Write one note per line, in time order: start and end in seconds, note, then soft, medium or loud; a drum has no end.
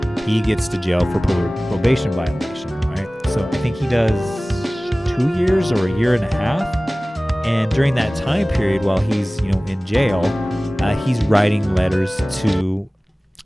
0.00 0.12 G#2 medium
0.00 0.38 F3 medium
0.00 0.38 G#3 medium
0.00 0.38 C4 medium
0.00 0.38 D#4 medium
0.00 1.57 F4 medium
0.00 0.38 G#4 medium
0.00 kick medium
0.00 closed hi-hat medium
0.17 snare loud
0.17 closed hi-hat medium
0.44 0.73 G#1 medium
0.44 kick medium
0.44 closed hi-hat medium
0.58 kick medium
0.58 closed hi-hat soft
0.72 closed hi-hat medium
0.86 closed hi-hat soft
1.00 1.19 G1 medium
1.00 1.27 F3 medium
1.00 1.28 G#3 medium
1.00 1.27 C4 medium
1.00 1.29 D#4 medium
1.00 1.29 G#4 medium
1.00 kick medium
1.00 closed hi-hat medium
1.14 closed hi-hat medium
1.28 1.47 A1 medium
1.28 1.73 F3 medium
1.28 1.73 A3 medium
1.28 1.73 C4 medium
1.28 1.73 C#4 medium
1.28 1.74 G4 medium
1.28 snare loud
1.28 closed hi-hat medium
1.56 1.75 A1 medium
1.56 open hi-hat medium
1.70 snare soft
1.70 closed hi-hat soft
1.84 2.04 D2 medium
1.84 2.61 F#3 medium
1.84 2.62 A3 medium
1.84 2.62 C4 medium
1.84 2.62 D4 medium
1.84 2.62 A4 medium
1.84 kick loud
1.84 closed hi-hat medium
1.99 closed hi-hat soft
2.12 closed hi-hat medium
2.26 2.36 D3 medium
2.26 kick medium
2.26 closed hi-hat medium
2.41 2.67 E4 medium
2.41 snare loud
2.41 closed hi-hat medium
2.68 2.97 D2 medium
2.68 3.00 F#4 medium
2.68 closed hi-hat medium
2.82 kick medium
2.82 closed hi-hat soft
2.96 3.28 B4 medium
2.96 closed hi-hat loud
3.24 3.43 C2 medium
3.24 3.82 F#3 medium
3.24 3.82 A3 medium
3.24 3.82 C4 medium
3.24 3.83 D4 medium
3.24 3.83 A4 medium
3.24 3.53 A4 medium
3.24 kick medium
3.24 snare soft
3.24 closed hi-hat medium
3.38 closed hi-hat medium
3.52 3.71 D2 medium
3.52 3.84 A4 medium
3.52 snare loud
3.52 closed hi-hat medium
3.80 3.99 D2 medium
3.80 4.39 G4 medium
3.80 open hi-hat medium
3.94 closed hi-hat soft
4.08 4.27 G1 medium
4.08 4.85 F3 medium
4.08 4.85 G3 medium
4.08 4.85 A#3 medium
4.08 4.86 D4 medium
4.08 4.86 G4 medium
4.08 kick loud
4.08 closed hi-hat medium
4.22 closed hi-hat soft
4.36 5.79 F4 medium
4.36 closed hi-hat medium
4.50 4.60 G2 medium
4.50 kick medium
4.50 closed hi-hat medium
4.64 snare loud
4.64 closed hi-hat medium
4.92 5.11 G1 medium
4.92 kick medium
4.92 open hi-hat medium
5.05 kick medium
5.05 closed hi-hat soft
5.20 closed hi-hat loud
5.34 5.43 F1 medium
5.34 closed hi-hat soft
5.47 5.62 G1 medium
5.47 6.06 F3 medium
5.47 6.06 G3 medium
5.47 6.06 A#3 medium
5.47 6.06 D4 medium
5.47 6.06 F4 medium
5.47 kick medium
5.47 closed hi-hat medium
5.62 5.72 G#1 medium
5.62 closed hi-hat soft
5.76 6.05 A#4 medium
5.76 snare loud
5.76 closed hi-hat medium
5.90 5.99 A#1 medium
6.03 6.13 A#1 medium
6.03 6.31 D5 medium
6.03 open hi-hat medium
6.17 6.27 A#1 medium
6.17 closed hi-hat soft
6.31 6.51 D#2 medium
6.31 7.09 D#3 medium
6.31 7.09 G3 medium
6.31 7.09 A#3 medium
6.31 7.09 D4 medium
6.31 7.09 G4 medium
6.31 6.59 D5 medium
6.31 kick loud
6.31 closed hi-hat medium
6.46 closed hi-hat soft
6.59 7.18 F5 loud
6.59 closed hi-hat medium
6.73 6.83 D#3 medium
6.73 kick medium
6.73 closed hi-hat soft
6.87 snare loud
6.87 closed hi-hat medium
7.01 snare soft
7.01 closed hi-hat soft
7.15 7.44 D#2 medium
7.15 7.66 D#5 loud
7.15 closed hi-hat medium
7.29 kick medium
7.29 closed hi-hat soft
7.44 closed hi-hat loud
7.65 7.74 C5 medium
7.71 7.90 D2 medium
7.71 7.99 D#3 medium
7.71 7.99 G3 medium
7.71 7.97 A#3 medium
7.71 8.00 D4 medium
7.71 7.98 G4 medium
7.71 8.28 C#5 medium
7.71 kick medium
7.71 snare soft
7.71 closed hi-hat medium
7.85 closed hi-hat medium
7.98 8.19 D#2 medium
7.98 8.44 E3 medium
7.98 8.44 A#3 medium
7.98 8.44 C#4 medium
7.98 8.44 D#4 medium
7.98 8.44 G4 medium
7.98 snare loud
7.98 closed hi-hat medium
8.27 8.46 D#2 medium
8.27 9.36 C5 medium
8.27 open hi-hat medium
8.41 closed hi-hat soft
8.54 8.74 G#1 medium
8.54 9.32 F3 medium
8.54 9.32 G#3 medium
8.54 9.32 C4 medium
8.54 9.33 D#4 medium
8.54 9.33 G#4 medium
8.54 kick loud
8.54 closed hi-hat medium
8.83 closed hi-hat medium
8.97 9.07 G#2 medium
8.97 kick medium
8.97 snare soft
8.97 closed hi-hat medium
9.11 snare loud
9.11 closed hi-hat medium
9.39 9.68 G#1 medium
9.39 kick medium
9.39 closed hi-hat medium
9.52 kick medium
9.52 closed hi-hat soft
9.67 closed hi-hat loud
9.81 closed hi-hat soft
9.94 10.14 G1 medium
9.94 10.21 F3 medium
9.94 10.23 G#3 medium
9.94 10.22 C4 medium
9.94 10.23 D#4 medium
9.94 10.23 G#4 medium
9.94 kick medium
9.94 snare soft
9.94 closed hi-hat medium
10.09 closed hi-hat medium
10.22 10.42 A1 medium
10.22 10.68 F3 medium
10.22 10.68 A3 medium
10.22 10.68 C4 medium
10.22 10.68 C#4 medium
10.22 10.68 G4 medium
10.22 snare loud
10.22 closed hi-hat medium
10.51 10.70 A1 medium
10.51 open hi-hat medium
10.64 closed hi-hat soft
10.79 10.98 D2 loud
10.79 11.56 F#3 medium
10.79 11.56 A3 medium
10.79 11.56 C4 medium
10.79 11.57 D4 medium
10.79 10.86 G4 medium
10.79 kick loud
10.79 closed hi-hat medium
10.86 11.60 A4 medium
11.06 closed hi-hat medium
11.21 11.31 D3 medium
11.21 kick medium
11.21 snare soft
11.21 closed hi-hat medium
11.35 11.66 E4 medium
11.35 snare loud
11.35 closed hi-hat medium
11.49 closed hi-hat soft
11.63 11.92 D2 medium
11.63 11.92 F#4 medium
11.63 closed hi-hat medium
11.77 kick medium
11.77 closed hi-hat soft
11.91 12.36 B4 medium
11.91 closed hi-hat medium
12.18 12.38 C2 medium
12.18 12.61 F#3 medium
12.18 12.61 A3 medium
12.18 12.61 C4 medium
12.18 12.61 D4 medium
12.18 12.61 A4 medium
12.18 kick medium
12.18 snare soft
12.18 closed hi-hat medium
12.33 12.48 A4 medium
12.33 closed hi-hat medium
12.47 12.61 D2 medium
12.47 12.61 A4 loud
12.47 snare loud
12.47 closed hi-hat medium